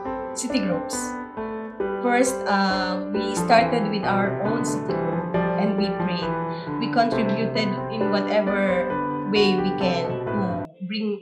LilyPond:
<<
  \new Staff \with { instrumentName = "Grand piano" } { \time 3/4 \key g \mixolydian \tempo 4 = 68 a'2 b'8 c''16 d''16 | c''8 b'16 a'4~ a'16 b'8 c''8 | d''4 b'4 c''4 | b'8 d''16 c''16 b'8 fis'16 g'16 a'8 b'8 | }
  \new Staff \with { instrumentName = "Grand piano" } { \clef bass \time 3/4 \key g \mixolydian << { c'8 d'16 c'16 b8 a8 g4 | d'4 c'4 b16 a16 g16 f16 | g2 a8 b16 c'16 | d'8 b4. c'4 | } \\ { r2. | r8 g16 f16 e8 b,16 c16 d8 e8 | f8 g16 f16 e8 d8 c4 | g4 d4 c16 b,16 a,16 g,16 | } >> }
>>